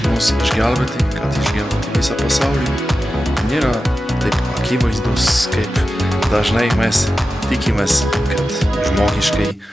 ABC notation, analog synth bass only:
X:1
M:4/4
L:1/16
Q:1/4=126
K:C#m
V:1 name="Analog synth bass" clef=bass
C,, z C,,2 C,,2 C,, z G,,,2 C,, C,, C,, z G,,, z | C,, z C,,2 C,,2 C,, z G,,,2 C,, C,, C,, z G,,, z | B,,, z B,,,2 B,,,2 B,,, z F,,,2 B,,, B,,, B,,, z F,,, z | F,,, z F,,,2 F,,,2 F,,, z F,,2 F,,, F,,, F,,,2 C,,2 |
C,, z C,,2 C,,2 C,, z G,,,2 C,, C,, C,, z G,,, z |]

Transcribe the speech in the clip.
mus išgelbėti, kad išgelbėti visą pasaulį, nėra taip akivaizdus, kaip dažnai mes tikimės, kad žmogiškai